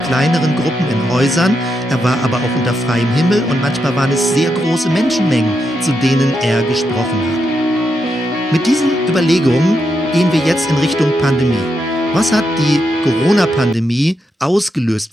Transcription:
<<
  \new Staff \with { instrumentName = "Soft synth lead" } { \time 4/4 \key b \major \tempo 4 = 105 r1 | r2. gis'4 | fis'16 e'8. dis'4 b8 b8 gis'8 gis'8 | fis'16 e'8. dis'4 b8 dis'8 fis'4 |
e'8 e'8 dis'4 cis'8 cis'8 gis'4 | fis'8 e'4. e'4 gis'4 | }
  \new Staff \with { instrumentName = "Distorted electric guitar" } { \time 4/4 \key b \major <b, fis b>4 <b, fis b>4 <b, fis b>8 <fis b>4 <fis b>8 | <b, fis b>4 <b, fis b>4 <b, fis b>8 <fis b>4 <fis b>8 | b8 dis'8 fis'8 cis''8 fis'8 cis''8 dis'8 b8 | b8 dis'8 fis'8 cis''8 fis'8 cis''8 dis'8 b8 |
e8 e'8 gis'8 b'8 gis'8 b'8 e'8 b8 | e8 e'8 gis'8 b'8 gis'8 b'8 e'8 b8 | }
>>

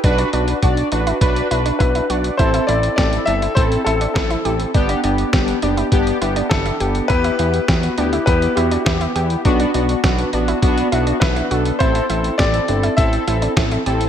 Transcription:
<<
  \new Staff \with { instrumentName = "Grand piano" } { \time 4/4 \key b \phrygian \tempo 4 = 102 r2. b'4 | c''8 d''8 d''8 e''8 c''8 a'8 a'8. r16 | r2. a'4 | b'2 b'8 g'8 g'8. r16 |
r2. b'4 | c''4 d''4 e''4 r4 | }
  \new Staff \with { instrumentName = "Analog polysynth" } { \time 4/4 \key b \phrygian <d' fis' b'>8 <d' fis' b'>8 <d' fis' d''>8 <d' fis' b'>8 <d' fis' b'>8 <d' fis' b'>8 <d' fis' b'>8 <d' fis' d''>8 | <c' e' a'>8 <c' e' a'>8 <c' e' a'>8 <c' e' a'>8 <c' e' a'>8 <c' e' a'>8 <c' e' a'>8 <c' e' a'>8 | <b d' g'>8 <b d' g'>8 <b d' g'>8 <b d' g'>8 <b d' g'>8 <b d' g'>8 <b d'>8 <b d' g'>8 | <b e' g'>8 <b e' g'>8 <b e' fis'>8 <b e' g'>8 <b e' g'>8 <b e' fis'>8 <b e' g'>8 <b e' g'>8 |
<b d' fis'>8 <b d' fis'>8 <b d' fis'>8 <b d' fis'>8 <b d' fis'>8 <b d' fis'>8 <b d' fis'>8 <b d' a'>8 | <c' e' a'>8 <c' e' a'>8 <c' e' a'>8 <c' e' a'>8 <c' e' a'>8 <c' e' a'>8 <c' e' a'>8 <c' e' a'>8 | }
  \new Staff \with { instrumentName = "Synth arpeggio sound" } { \time 4/4 \key b \phrygian d'16 d'16 d'8 fis'8 d'16 e'8 r16 e'16 d'16 e'16 e'16 fis'8 | e'16 e'16 e'8 g'8 d'16 e'8 r16 e'16 d'16 e'16 e'16 g'8 | d'16 d'16 d'8 g'8 d'16 e'8 r16 e'16 d'16 e'16 e'16 g'8 | e'16 e'16 e'8 g'8 d'16 e'8 r16 e'16 d'16 e'16 e'16 g'8 |
d'16 d'16 d'8 fis'8 d'16 e'8 r16 e'16 d'16 e'16 e'16 fis'8 | e'16 e'16 e'8 g'8 d'16 e'8 r16 e'16 d'16 e'16 e'16 g'8 | }
  \new Staff \with { instrumentName = "Analog synth bass" } { \clef bass \time 4/4 \key b \phrygian b,,8 b,,8 b,,8 a,,8 b,,8 b,,8 b,,8 b,,8 | a,,8 a,,8 a,,8 g,,8 a,,8 a,,8 a,,8 a,,8 | g,,8 g,,8 g,,8 fis,,8 g,,8 g,,8 g,,8 g,,8 | e,8 e,8 e,8 d,8 e,8 e,8 e,8 e,8 |
b,,8 b,,8 b,,8 a,,8 b,,8 b,,8 b,,8 b,,8 | a,,8 a,,8 a,,8 g,,8 a,,8 a,,8 a,,8 a,,8 | }
  \new DrumStaff \with { instrumentName = "Drums" } \drummode { \time 4/4 <hh bd>16 hh16 hh16 hh16 <hh bd>16 hh16 hh16 hh16 <hh bd>16 hh16 hh16 hh16 <hh bd>16 hh16 hh16 hh16 | <hh bd>16 hh16 hh16 hh16 <hh bd sn>16 hh16 hh16 hh16 <hh bd>16 hh16 hh16 hh16 <hh bd sn>16 hh16 hh16 hh16 | <hh bd>16 hh16 hh16 hh16 <hh bd sn>16 hh16 hh16 hh16 <hh bd>16 hh16 hh16 hh16 <hh bd sn>16 hh16 hh16 hh16 | <hh bd>16 hh16 hh16 hh16 <hh bd sn>16 hh16 hh16 hh16 <hh bd>16 hh16 hh16 hh16 <hh bd sn>16 hh16 hh16 hh16 |
<hh bd>16 hh16 hh16 hh16 <hh bd sn>16 hh16 hh16 hh16 <hh bd>16 hh16 hh16 hh16 <hh bd sn>16 hh16 hh16 hh16 | <hh bd>16 hh16 hh16 hh16 <hh bd sn>16 hh16 hh16 hh16 <hh bd>16 hh16 hh16 hh16 <hh bd sn>16 hh16 hh16 hh16 | }
>>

